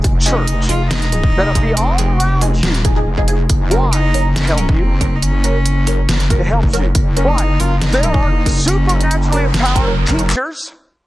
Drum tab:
HH |x-x-x-o-xxx---x-|x-x-x-o-xxx---x-|x-x-x-o-xxx---x-|x-x-x-o-xxx---x-|
CP |----------------|----------------|----------------|----------------|
SD |--------o-------|--------o-------|--------o-------|--------o-------|
BD |o----------o--o-|----------o--o--|o----------o--o-|----------o--o--|

HH |x-x-x-o-xxx---x-|x-xxx-o-xxx---x-|
CP |----------------|-------------x-x|
SD |--------o-------|--------o-------|
BD |o----------o--o-|----------o--o--|